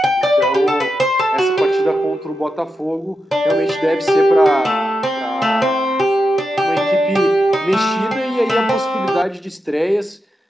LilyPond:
\new Staff \with { instrumentName = "Cuban tres" } { \time 4/4 \key g \major \tempo 4 = 156 g''8 d''8 \tuplet 3/2 { b'8 g'8 a'8 } b'8 c''8 a'8 fis'8 | g'4. r2 r8 | r8 d'8 g'8 d'4 g'4 ees'8 | a4 c'4 a8 c'4 g'8~ |
g'8 d'8 g'8 d'4 g'4 ees'8 | a4 c'4 a8 c'4 g'8 | }